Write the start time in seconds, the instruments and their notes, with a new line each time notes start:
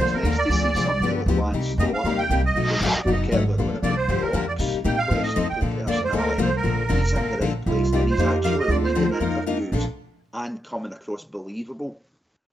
Already playing: accordion C5
0.00 upright bass D2, steel-string acoustic guitar D3 F3 A#3 D4 A4
0.13 accordion A#4, muted upright bass stroke
0.23 upright bass D#2, steel-string acoustic guitar D3 F3 A#3 D4 A4
0.38 accordion D5
0.49 upright bass D2, steel-string acoustic guitar D3 F3 C4 D4 G#4
0.75 upright bass C2, steel-string acoustic guitar D3 F3 C4 D4 G#4
1.00 upright bass G2, steel-string acoustic guitar D3 F3 B3 D4 G4
1.26 upright bass D2, steel-string acoustic guitar D3 F3 B3 D4 G4
1.52 upright bass C2, steel-string acoustic guitar C3 G3 A#3 D#4 G4
1.78 upright bass F2, steel-string acoustic guitar C3 G3 A#3 D#4 G4, accordion D#5
1.92 accordion F5, muted upright bass stroke
2.04 upright bass D#2, steel-string acoustic guitar C3 G3 A#3 D#4 G4
2.18 accordion G5
2.30 upright bass C2, steel-string acoustic guitar C3 G3 A#3 D#4 G4
2.46 accordion D#5
2.55 upright bass B1, steel-string acoustic guitar B2 F#3 A3 D#4 F#4
2.81 upright bass A1, steel-string acoustic guitar B2 F#3 A3 D#4 F#4, accordion F5
2.94 accordion D#5, muted upright bass stroke
3.02 accordion D5
3.06 upright bass F#1, steel-string acoustic guitar B2 F#3 A3 D#4 F#4
3.12 accordion D#5
3.31 upright bass G#1, steel-string acoustic guitar B2 F#3 A3 D#4 F#4
3.58 upright bass A#1, steel-string acoustic guitar D3 F3 A#3 D4 A4
3.73 muted upright bass stroke
3.83 upright bass C2, steel-string acoustic guitar D3 F3 A#3 D4 A4, accordion D5
3.97 accordion C5
4.08 upright bass G2, steel-string acoustic guitar D3 F3 A#3 D4 G4
4.22 accordion A#4, muted upright bass stroke
4.33 upright bass F2, steel-string acoustic guitar D3 F3 A#3 D4 G4
4.48 accordion D5
4.59 steel-string acoustic guitar C3 G3 A#3 D#4 G4, upright bass C3
4.73 muted upright bass stroke
4.84 upright bass A#2, steel-string acoustic guitar C3 G3 A#3 D#4 G4, accordion G5
4.98 accordion F5
5.11 upright bass A2, steel-string acoustic guitar F3 C4 D#4 A4
5.22 accordion D#5
5.36 upright bass F2, steel-string acoustic guitar F3 C4 D#4 A4
5.49 accordion G5, muted upright bass stroke
5.61 upright bass A#2, steel-string acoustic guitar D3 F3 A#3 D4 A4
5.87 upright bass F2, steel-string acoustic guitar D3 F3 A#3 D4 A4, accordion D5
6.04 accordion C5
6.12 upright bass D2, steel-string acoustic guitar D3 F3 A#3 D4 A4
6.17 accordion A#4
6.38 upright bass C2, steel-string acoustic guitar D3 F3 A#3 D4 A4
6.42 accordion C5
6.56 accordion A#4
6.63 upright bass A#1, steel-string acoustic guitar D3 F3 A#3 D4 A4
6.89 upright bass F1, steel-string acoustic guitar D3 F3 A#3 D4 A4
7.15 upright bass A1, steel-string acoustic guitar D3 F3 A#3 D4 A4
7.40 upright bass A#1, steel-string acoustic guitar D3 F3 A#3 D4 A4
7.66 upright bass C2, steel-string acoustic guitar C3 G3 A#3 D#4 G4, clarinet F4
7.92 steel-string acoustic guitar C3 G3 A#3 D#4 G4, accordion D5
8.10 accordion C5
8.18 upright bass F2, steel-string acoustic guitar F3 A#3 D#4 F4 A#4, clarinet G4
8.44 steel-string acoustic guitar F3 A#3 D#4 F4 A#4, accordion F5
8.60 accordion D#5
8.68 upright bass D2, steel-string acoustic guitar D3 F3 C4 D4 A4, clarinet F4, accordion D5
8.84 accordion C5
8.95 steel-string acoustic guitar D3 F3 C4 D4 A4
9.10 accordion A#4
9.20 upright bass F2, steel-string acoustic guitar F3 A#3 D#4 F4 A#4, clarinet D#4
9.46 steel-string acoustic guitar F3 A#3 D#4 F4 A#4, clarinet D4
9.60 clarinet C4
9.72 upright bass A#1, steel-string acoustic guitar A#2 D3 F3 A#3 D4 A4, clarinet D4